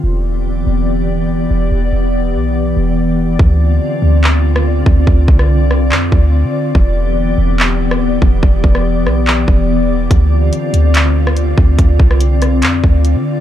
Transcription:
<<
  \new Staff \with { instrumentName = "Ambient pad" } { \time 4/4 \key d \dorian \tempo 4 = 143 << { d''1~ | d''1 | d''1~ | d''1~ |
d''1~ | d''1~ | d''1~ | d''1 | } \\ { <e b g'>1~ | <e b g'>1 | <d c' f'>1~ | <d c' f'>1 |
<e b g'>1~ | <e b g'>1 | <d c' f'>1~ | <d c' f'>1 | } >> }
  \new Staff \with { instrumentName = "808-style bass" } { \clef bass \time 4/4 \key d \dorian e,,4. e,,2 e,,8 | e,,8 e,,4 b,,4 e,,4. | d,4 r8 d,2 d,8 | d,8 c,4. f,8 d,8. d8. |
e,,4. e,,2 e,,8 | e,,8 e,,4 b,,4 e,,4. | d,4 r8 d,2 d,8 | d,8 c,4. f,8 d,8. d8. | }
  \new DrumStaff \with { instrumentName = "Drums" } \drummode { \time 4/4 r4 r4 r4 r4 | r4 r4 r4 r4 | bd4 r4 hc8. ss16 r8 bd8 | bd8 bd16 ss16 r8 ss8 hc8 bd8 r4 |
bd4 r4 hc8. ss16 r8 bd8 | bd8 bd16 ss16 r8 ss8 hc8 bd8 r4 | <hh bd>4 hh8 hh8 <hc hh>8. ss16 hh8 bd8 | <hh bd>8 bd16 ss16 hh8 <hh ss>8 <hc hh>8 bd8 hh4 | }
>>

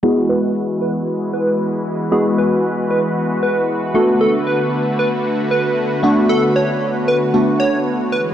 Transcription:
<<
  \new Staff \with { instrumentName = "Digital synth lead" } { \time 4/4 \key e \mixolydian \tempo 4 = 115 gis'8 b'8. r16 b'16 r8. b'8. r8. | gis'8 b'8. r16 b'16 r8. b'8 r8 a'16 r16 | a'8 b'8. r16 b'16 r8. b'8. r8. | a'8 cis''8. r16 b'16 r8. cis''8 r8 b'16 r16 | }
  \new Staff \with { instrumentName = "Synth keys" } { \time 4/4 \key e \mixolydian <gis b e' fis'>1 | <gis b e' fis'>2.~ <gis b e' fis'>8 <a b d' fis'>8~ | <a b d' fis'>2.~ <a b d' fis'>8 <a b d' fis'>8~ | <a b d' fis'>2 <a b d' fis'>4. r8 | }
  \new Staff \with { instrumentName = "Supersaw synth" } { \clef bass \time 4/4 \key e \mixolydian << { <fis' b'>1~ | <fis' b'>1~ | <fis' b'>1~ | <fis' b'>1 | } \\ { <e gis>1~ | <e gis>2.~ <e gis>8 <d a>8~ | <d a>1~ | <d a>2.~ <d a>8 <e gis>8 | } >> }
>>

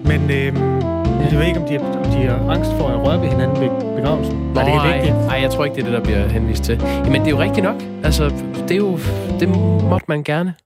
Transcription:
<<
  \new Staff \with { instrumentName = "Trombone" } { \time 4/4 \key c \major \tempo 4 = 120 r4 g'8 e'8 f'8 e'8 d'8 c'8 | \tuplet 3/2 { cis'8 bis8 cis'8 } ees'8 cis'8 bis4. a8~ | a8 r4 c'8 d'8 c'4 r8 | r4. des'8 ees'8 des'4 r8 |
r2 \tuplet 3/2 { g8 f8 g8 } a8 c'8 | }
  \new Staff \with { instrumentName = "Nylon-string guitar" } { \time 4/4 \key c \major << { <a e' g'>8 r8 <a e' g'>4 <a e' g'>4. <g des' f'>8~ | <g des' f'>4. <g eis'>4. <g cis' eis'>4 | <f c' e'>4 <f c' e'>8 r8 <f c' e'>4. <g b f'>8~ | <g b f'>4. <g ces' f'>4 <g ces' f'>8 <g ces' f'>4 |
<g b e'>4 <g b e'>4 <g b e'>4 r8 <a e' aes'>8 | } \\ { f2 c2 | a,2 a,2 | d2 a,2 | des2 aes,2 |
c2 g,2 | } >> }
  \new Staff \with { instrumentName = "Upright bass" } { \clef bass \time 4/4 \key c \major f,2 c,8 c,8 r4 | a,,2 eis,8 eis,8 r4 | d,2 a,,8 a,,8 r4 | des,2 aes,,8 aes,,8 r4 |
c,8 r4. g,16 r16 g,4. | }
  \new DrumStaff \with { instrumentName = "Drums" } \drummode { \time 4/4 <bd cymr>8 cymr8 <cymr ss>8 cymr8 <bd cymr ss>8 cymr8 cymr8 cymr8 | <bd cymr ss>8 cymr8 cymr8 <cymr ss>8 <bd cymr>8 cymr8 <cymr ss>8 cymr8 | <bd cymr>8 cymr8 <cymr ss>8 cymr8 <bd cymr ss>8 cymr8 cymr8 cymr8 | <bd cymr ss>8 cymr8 cymr8 <bd cymr ss>8 <bd cymr>8 cymr8 <cymr ss>8 cymr8 |
<bd cymr>8 cymr8 <cymr ss>8 cymr8 <bd cymr ss>8 cymr8 cymr8 cymr8 | }
>>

